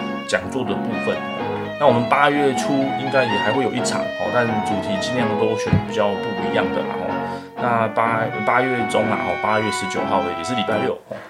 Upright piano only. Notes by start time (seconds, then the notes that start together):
Already playing: C#2 C#3 F#3 A#3 F#4
0.41 F#2 C#3 F#3 A#3 F#4
0.63 C#2 C#3 F#3 A#3
0.68 F#4
1.38 G#1 G#2 D#3 G#3 B3 G#4
1.84 D#1 D#2 D#3 G#3 B3 G#4
2.32 E2 E3 G#3 B3 G#4
2.53 B1 B2 E3 G#3 B3
2.58 G#4
3.29 F#2 C#3 F#3 A#3 F#4
3.77 C#2 C#3 F#3 A#3 F#4
4.24 B1 B2 D#3 A3 B3 F#4
4.46 F#1 F#2 D#3 A3 B3
4.50 F#4
5.17 E2 E3 G#3 B3 G#4
5.66 B1 B2 E3 G#3 B3 G#4
6.13 F#2 C#3 F#3 A#3 F#4
6.37 C#2 C#3 F#3 A#3 F#4
7.08 F#2 C#3 F#3 A#3 F#4
7.56 C#2 C#3 F#3 A#3 F#4
8.05 B1 B2 D3 F#3 B3 F#4
8.78 F#1 F#2 D3 F#3 B3 F#4
9.01 B1 B2 E3 G3 B3 G4
9.95 C#2 C#3 E3 G3 C#4 G4
10.67 G1 G2 E3 G3 C#4 G4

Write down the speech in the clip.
讲座的部分哦。那我们八月初应该也还会有一场哈，但主题尽量都选比较不一样的啦哈。那八八月中啦哈，八月十九号的也是礼拜六。